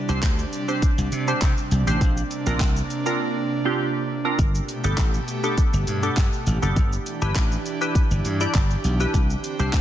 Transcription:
0.00 4.35 C3 medium
0.00 1.99 G3 medium
0.00 1.99 D4 medium
0.09 0.19 C2 loud
0.09 0.39 C4 loud
0.09 0.39 D4 medium
0.09 0.39 G4 medium
0.09 0.39 C5 loud
0.09 shaker medium
0.23 0.43 D2 loud
0.23 kick loud
0.23 clap loud
0.23 closed hi-hat medium
0.23 shaker medium
0.39 shaker medium
0.53 closed hi-hat soft
0.53 shaker medium
0.68 0.98 C4 medium
0.68 0.98 D4 medium
0.68 0.98 G4 medium
0.68 0.99 C5 loud
0.68 shaker medium
0.82 kick loud
0.82 closed hi-hat medium
0.82 shaker medium
0.98 1.08 C2 loud
0.98 shaker medium
1.12 1.32 C3 loud
1.12 closed hi-hat medium
1.12 shaker medium
1.28 1.58 C4 medium
1.28 1.58 D4 medium
1.28 1.58 G4 medium
1.28 1.58 C5 loud
1.28 shaker medium
1.42 1.53 C3 loud
1.42 kick loud
1.42 clap loud
1.42 closed hi-hat medium
1.42 shaker medium
1.58 shaker soft
1.71 1.82 C2 medium
1.71 closed hi-hat medium
1.71 shaker medium
1.87 1.97 A1 medium
1.87 2.01 C4 loud
1.87 2.01 D4 medium
1.87 2.01 G4 medium
1.87 2.01 C5 loud
1.87 shaker medium
2.01 2.21 A#1 loud
2.01 4.36 A#3 medium
2.01 4.36 D4 medium
2.01 kick loud
2.01 closed hi-hat medium
2.01 shaker medium
2.17 shaker medium
2.31 closed hi-hat medium
2.31 shaker medium
2.46 2.56 A#1 loud
2.46 2.77 C4 medium
2.46 2.77 D4 medium
2.46 2.77 F4 medium
2.46 2.77 A#4 loud
2.46 shaker medium
2.60 2.81 C2 medium
2.60 kick loud
2.60 clap loud
2.60 closed hi-hat medium
2.60 shaker medium
2.76 shaker medium
2.90 closed hi-hat soft
2.90 shaker soft
3.06 3.36 C4 medium
3.06 3.36 D4 medium
3.06 3.36 F4 medium
3.06 3.36 A#4 loud
3.06 shaker medium
3.65 3.95 C4 medium
3.65 3.95 D4 medium
3.65 3.95 F4 medium
3.65 3.96 G4 loud
4.25 4.39 C4 medium
4.25 4.39 D4 medium
4.25 4.39 F4 medium
4.25 4.39 A#4 loud
4.39 4.59 G1 loud
4.39 6.74 B2 medium
4.39 6.74 A3 medium
4.39 6.74 G4 medium
4.39 kick loud
4.39 closed hi-hat medium
4.39 shaker medium
4.55 shaker medium
4.69 closed hi-hat medium
4.69 shaker medium
4.84 4.94 G1 medium
4.84 5.14 B3 medium
4.84 5.14 D4 medium
4.84 5.14 G4 medium
4.84 5.14 A4 loud
4.84 shaker medium
4.98 5.18 A1 medium
4.98 kick loud
4.98 clap loud
4.98 closed hi-hat medium
4.98 shaker medium
5.14 shaker medium
5.28 closed hi-hat medium
5.28 shaker soft
5.43 5.74 B3 medium
5.43 5.74 D4 medium
5.43 5.74 G4 medium
5.43 5.74 A4 loud
5.43 shaker medium
5.58 kick loud
5.58 closed hi-hat medium
5.58 shaker medium
5.73 5.83 G1 loud
5.73 shaker medium
5.87 6.08 G2 loud
5.87 closed hi-hat medium
5.87 shaker medium
6.03 6.33 B3 medium
6.03 6.33 D4 medium
6.03 6.33 G4 medium
6.03 6.33 A4 loud
6.03 shaker medium
6.17 6.28 G2 loud
6.17 kick loud
6.17 clap loud
6.17 closed hi-hat medium
6.17 shaker medium
6.33 shaker soft
6.47 6.57 A1 medium
6.47 closed hi-hat medium
6.47 shaker medium
6.62 6.72 F#1 medium
6.62 6.76 B3 medium
6.62 6.76 D4 medium
6.62 6.77 G4 medium
6.62 6.77 A4 loud
6.62 shaker medium
6.76 6.97 G1 loud
6.76 9.12 E3 medium
6.76 9.12 D4 medium
6.76 9.80 G4 medium
6.76 kick loud
6.76 closed hi-hat medium
6.76 shaker medium
6.92 shaker medium
7.06 closed hi-hat medium
7.06 shaker medium
7.22 7.31 G1 medium
7.22 7.52 D4 medium
7.22 7.52 E4 medium
7.22 7.52 G4 medium
7.22 7.52 B4 loud
7.22 shaker medium
7.36 7.56 A1 medium
7.36 kick loud
7.36 clap loud
7.36 closed hi-hat medium
7.36 shaker medium
7.52 shaker medium
7.66 closed hi-hat soft
7.66 shaker medium
7.81 8.11 D4 medium
7.81 8.11 E4 medium
7.81 8.11 G4 medium
7.81 8.11 B4 loud
7.81 shaker medium
7.95 kick loud
7.95 closed hi-hat medium
7.95 shaker medium
8.11 8.21 G1 loud
8.11 shaker medium
8.25 8.45 G2 loud
8.25 closed hi-hat medium
8.25 shaker medium
8.41 8.71 D4 medium
8.41 8.71 E4 medium
8.41 8.71 G4 medium
8.41 8.71 D5 loud
8.41 shaker medium
8.55 8.75 G1 medium
8.55 kick loud
8.55 clap loud
8.55 closed hi-hat medium
8.55 shaker medium
8.70 shaker soft
8.84 9.05 B1 loud
8.84 closed hi-hat medium
8.84 shaker medium
9.00 9.14 D4 medium
9.00 9.14 E4 medium
9.00 9.14 G4 medium
9.00 9.14 B4 loud
9.00 shaker medium
9.14 9.34 C2 loud
9.14 9.80 D3 medium
9.14 9.80 C4 medium
9.14 kick loud
9.14 closed hi-hat medium
9.14 shaker medium
9.30 shaker medium
9.44 closed hi-hat medium
9.44 shaker medium
9.59 9.69 C2 medium
9.59 9.80 C4 loud
9.59 9.80 D4 medium
9.59 9.80 G4 medium
9.59 9.80 C5 loud
9.59 shaker medium
9.73 9.80 D2 loud
9.73 kick loud
9.73 clap loud
9.73 closed hi-hat medium
9.73 shaker medium

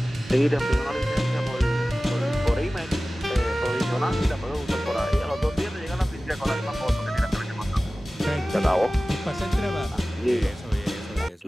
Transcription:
0.00 0.10 B2 loud
0.15 0.27 A2 medium
0.15 ride medium
0.29 0.55 B2 medium
0.29 snare loud
0.29 ride medium
0.58 0.71 D3 medium
0.58 0.92 A#4 loud
0.58 snare soft
0.58 ride medium
0.72 0.98 D2 loud
0.72 kick loud
0.72 ride medium
0.90 1.03 C5 loud
1.02 1.15 A2 loud
1.02 1.61 C5 medium
1.02 ride medium
1.16 1.42 B2 loud
1.16 snare loud
1.16 ride medium
1.46 1.59 D3 medium
1.46 ride medium
1.61 1.86 B2 loud
1.61 1.90 A#4 medium
1.61 kick loud
1.61 ride medium
1.89 2.02 A2 medium
1.89 2.19 D4 medium
1.89 ride medium
2.04 2.29 B2 medium
2.04 snare loud
2.04 ride medium
2.20 2.62 D4 loud
2.33 2.46 F#1 medium
2.33 ride medium
2.47 2.74 G1 medium
2.47 kick loud
2.47 ride medium
2.77 2.90 D2 loud
2.77 snare soft
2.77 ride medium
2.91 3.17 E2 medium
2.91 snare loud
2.91 ride loud
3.21 3.34 G2 medium
3.21 3.37 G4 loud
3.21 ride medium
3.36 3.62 D2 medium
3.36 3.84 A#4 medium
3.36 kick loud
3.36 snare soft
3.36 ride medium
3.65 3.78 A2 loud
3.65 ride medium
3.80 4.06 B2 loud
3.80 3.99 F4 medium
3.80 snare loud
3.80 ride medium
3.97 4.25 A4 medium
4.10 4.23 F#1 loud
4.10 snare medium
4.21 snare loud
4.21 closed hi-hat medium
4.25 4.50 G1 medium
4.25 kick loud
4.54 4.67 D2 medium
4.54 snare soft
4.54 closed hi-hat medium
4.68 4.94 E2 medium
4.68 4.84 A#4 medium
4.68 snare loud
4.68 closed hi-hat medium
4.85 5.27 D5 medium
4.98 5.11 G2 medium
4.98 closed hi-hat medium
5.13 5.38 E2 medium
5.13 kick loud
5.13 closed hi-hat medium
5.30 5.52 D5 medium
5.42 5.55 D2 medium
5.42 kick medium
5.42 closed hi-hat medium
5.57 5.82 E2 medium
5.57 snare loud
5.57 closed hi-hat medium
5.86 6.00 B1 medium
5.86 snare soft
5.86 closed hi-hat medium
6.00 6.27 C2 medium
6.00 kick loud
6.00 closed hi-hat medium
6.30 6.43 G2 medium
6.30 snare soft
6.30 closed hi-hat medium
6.45 6.71 A2 medium
6.45 6.61 A#4 medium
6.45 snare loud
6.45 closed hi-hat medium
6.62 7.04 D5 medium
6.73 6.87 C3 medium
6.73 snare soft
6.73 closed hi-hat medium
6.88 7.15 A2 medium
6.88 kick loud
6.88 snare soft
6.88 closed hi-hat medium
7.07 7.30 E5 medium
7.17 7.31 G2 medium
7.17 kick medium
7.17 closed hi-hat medium
7.32 7.58 A2 medium
7.32 snare loud
7.32 closed hi-hat medium
7.61 7.75 F#1 medium
7.61 closed hi-hat medium
7.76 8.03 G1 medium
7.76 kick loud
7.76 closed hi-hat medium
8.05 8.20 D2 medium
8.05 snare soft
8.05 closed hi-hat medium
8.19 8.47 E2 medium
8.19 snare loud
8.19 closed hi-hat medium
8.24 8.37 A#4 medium
8.37 9.22 G4 medium
8.49 8.64 G2 medium
8.49 closed hi-hat medium
8.63 8.90 E2 medium
8.63 kick loud
8.63 closed hi-hat medium
8.93 9.07 D2 medium
8.93 kick medium
8.93 closed hi-hat medium
9.08 9.35 E2 medium
9.08 snare loud
9.08 closed hi-hat medium
9.26 9.39 F4 medium
9.38 9.52 G2 medium
9.38 9.57 F4 medium
9.38 snare soft
9.38 closed hi-hat medium
9.51 9.79 G1 medium
9.51 9.83 G4 loud
9.51 kick loud
9.51 closed hi-hat medium
9.83 9.96 D2 medium
9.83 closed hi-hat medium
9.98 10.23 E2 medium
9.98 snare loud
9.98 closed hi-hat medium
10.26 10.39 G2 medium
10.26 snare soft
10.26 closed hi-hat medium
10.42 10.68 E2 medium
10.42 kick loud
10.42 snare soft
10.42 closed hi-hat medium
10.72 10.84 D2 medium
10.72 kick medium
10.72 closed hi-hat medium
10.86 11.11 E2 medium
10.86 snare loud
10.86 closed hi-hat medium
11.16 11.28 D2 medium
11.16 11.28 A#4 medium
11.16 closed hi-hat medium

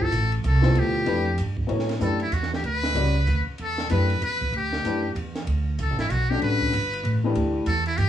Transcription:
0.00 0.11 G1 medium
0.00 0.33 A4 medium
0.00 0.10 C5 medium
0.00 kick medium
0.11 0.42 A1 loud
0.11 hi-hat pedal medium
0.11 ride medium
0.32 ride soft
0.44 0.74 C2 loud
0.44 0.80 A4 medium
0.44 hi-hat pedal medium
0.44 ride medium
0.62 1.04 B2 medium
0.62 1.04 F3 medium
0.62 1.04 E4 medium
0.62 1.04 A4 medium
0.62 1.04 C5 medium
0.62 snare soft
0.75 1.06 D2 medium
0.75 1.40 G4 medium
0.75 ride medium
1.05 1.37 F2 medium
1.05 1.24 E3 medium
1.05 1.24 A3 medium
1.05 1.24 D4 medium
1.05 1.24 G4 medium
1.05 1.24 B4 medium
1.05 ride medium
1.38 1.70 G2 medium
1.38 hi-hat pedal medium
1.38 ride medium
1.57 kick medium
1.67 2.00 A2 medium
1.67 1.86 F#3 medium
1.67 1.86 B3 medium
1.67 1.86 E4 medium
1.67 1.87 A4 medium
1.67 1.87 C#5 medium
1.67 ride medium
1.79 snare soft
1.89 snare soft
1.89 ride medium
1.99 2.31 F#2 medium
1.99 2.18 E3 medium
1.99 2.18 A3 medium
1.99 2.18 D4 medium
1.99 2.18 G4 medium
1.99 2.20 A4 medium
1.99 2.19 B4 medium
1.99 hi-hat pedal medium
2.20 2.35 E4 medium
2.20 ride soft
2.32 2.63 E2 medium
2.32 2.53 F#4 medium
2.32 hi-hat pedal soft
2.32 ride medium
2.43 snare soft
2.54 2.64 G4 medium
2.54 snare soft
2.63 2.94 D2 medium
2.63 3.44 B4 loud
2.63 ride medium
2.83 snare medium
2.95 3.26 C#2 medium
2.95 3.13 G3 medium
2.95 3.13 C#4 medium
2.95 3.13 F#4 medium
2.95 3.14 B4 medium
2.95 3.14 D5 medium
2.95 ride medium
3.27 3.45 D2 medium
3.27 hi-hat pedal medium
3.27 ride medium
3.47 muted upright bass stroke soft
3.58 3.90 E2 medium
3.58 3.90 A4 medium
3.58 ride medium
3.78 snare soft
3.89 4.21 F#2 medium
3.89 4.08 E3 medium
3.89 4.08 A3 medium
3.89 4.08 D4 medium
3.89 4.08 G4 medium
3.89 4.20 B4 medium
3.89 4.09 B4 medium
3.89 hi-hat pedal medium
3.89 ride medium
4.10 ride soft
4.21 4.52 E2 medium
4.21 4.52 B4 medium
4.21 hi-hat pedal medium
4.21 ride medium
4.41 kick medium
4.41 ride soft
4.53 4.83 D2 medium
4.53 ride medium
4.57 5.14 G4 medium
4.73 snare soft
4.84 5.15 F#2 medium
4.84 5.02 E3 medium
4.84 5.02 A3 medium
4.84 5.03 D4 medium
4.84 5.03 G4 medium
4.84 5.03 B4 medium
4.84 hi-hat pedal medium
4.84 ride medium
5.15 5.46 E2 medium
5.15 ride medium
5.36 snare soft
5.36 ride soft
5.47 5.78 D2 medium
5.47 ride medium
5.79 5.90 C#2 medium
5.79 5.99 A4 medium
5.79 hi-hat pedal medium
5.79 ride medium
5.90 6.00 A1 medium
5.99 6.09 G1 medium
5.99 6.12 E4 medium
5.99 snare soft
5.99 ride soft
6.10 6.41 B1 medium
6.10 6.31 F#4 medium
6.10 hi-hat pedal medium
6.10 ride medium
6.30 6.71 D3 medium
6.30 6.71 G3 medium
6.30 6.71 C#4 medium
6.30 6.72 F#4 medium
6.30 6.42 G4 medium
6.30 6.72 A4 medium
6.42 6.72 A1 medium
6.42 7.21 B4 loud
6.42 ride medium
6.61 kick medium
6.72 7.03 G1 medium
6.72 hi-hat pedal medium
6.72 ride medium
6.93 ride medium
7.03 7.34 A1 medium
7.03 ride medium
7.24 7.65 E3 medium
7.24 7.65 A3 medium
7.24 7.65 D4 medium
7.24 7.65 G4 medium
7.24 7.66 B4 medium
7.35 7.66 D2 medium
7.35 ride medium
7.66 7.97 E2 medium
7.66 7.86 A4 medium
7.66 hi-hat pedal medium
7.66 ride medium
7.86 7.99 E4 medium
7.86 ride soft
7.97 8.08 G2 medium
7.97 8.08 G4 medium
7.97 hi-hat pedal soft
7.97 ride medium

